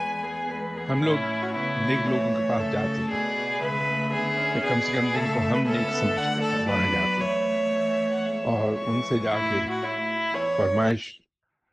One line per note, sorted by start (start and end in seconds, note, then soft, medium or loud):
0.00 0.44 E2 soft
0.00 0.25 G#3 soft
0.00 0.25 B4 soft
0.00 0.50 G#5 medium
0.24 0.52 B3 soft
0.24 0.52 G#4 soft
0.49 0.97 E2 soft
0.49 0.79 G#3 soft
0.49 0.78 B4 soft
0.77 1.02 B3 soft
0.77 1.03 G#4 soft
1.02 1.56 A2 soft
1.02 1.57 C#4 soft
1.02 1.44 E4 soft
1.02 2.09 C#5 soft
1.42 1.54 F#4 soft
1.55 2.06 C#3 soft
1.55 1.83 B3 soft
1.55 2.08 E4 soft
1.81 2.58 A3 soft
2.06 2.59 E3 soft
2.06 2.61 C#5 soft
2.06 2.58 E5 soft
2.58 3.08 C#3 soft
2.58 3.12 A3 soft
2.58 3.10 A4 medium
2.58 2.66 E5 soft
2.84 2.92 C#5 soft
3.09 3.60 B2 soft
3.09 3.61 B3 soft
3.09 3.61 G#4 medium
3.09 3.62 D5 soft
3.60 4.13 C#3 soft
3.60 3.86 G#3 soft
3.60 4.11 B4 medium
3.60 4.65 E5 soft
3.87 4.13 A3 soft
4.11 4.61 D3 soft
4.11 4.39 B3 soft
4.11 4.62 G#4 medium
4.37 4.65 C#4 medium
4.61 5.14 B2 medium
4.61 5.16 B3 soft
4.61 5.17 G#4 medium
4.61 5.16 D5 soft
5.13 5.63 C#3 soft
5.13 5.66 A3 soft
5.13 5.53 A4 medium
5.13 5.63 E5 soft
5.54 5.58 B4 medium
5.64 6.14 C#2 medium
5.64 5.90 C#4 medium
5.64 6.19 A4 medium
5.64 6.18 E5 soft
5.90 6.15 B3 medium
6.15 6.66 D3 soft
6.15 6.68 A3 soft
6.15 6.68 D5 medium
6.15 6.42 F#5 medium
6.42 6.67 A4 medium
6.67 7.20 F#3 medium
6.67 6.95 D4 soft
6.67 7.22 B4 medium
6.67 7.22 D5 soft
6.93 7.21 B3 soft
7.19 7.74 E2 soft
7.19 8.27 A3 soft
7.19 8.78 C#5 medium
7.19 7.68 E5 soft
7.72 8.24 E3 soft
7.72 8.10 E5 soft
8.12 8.26 F#5 soft
8.24 8.76 E2 soft
8.24 9.10 G#3 soft
8.24 8.77 E5 soft
8.77 9.28 E3 soft
8.77 9.29 C#6 soft
9.29 9.72 A2 soft
9.29 9.67 E4 medium
9.70 9.85 F#4 soft
9.82 9.90 A3 soft
9.82 10.36 E4 medium
9.82 9.90 C#5 soft
10.32 10.75 E2 soft
10.32 10.85 C#5 medium
10.84 10.91 A3 soft
10.84 10.91 A4 medium
10.84 10.91 C#5 soft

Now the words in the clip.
ہم لوگ نیک لوگوں کے پاس جاتے ہیں، کم سے کم جن کو ہم نیک سمجھتے ہیں وہاں جاتے ہیں۔ اور ان سے جا کے فرمائش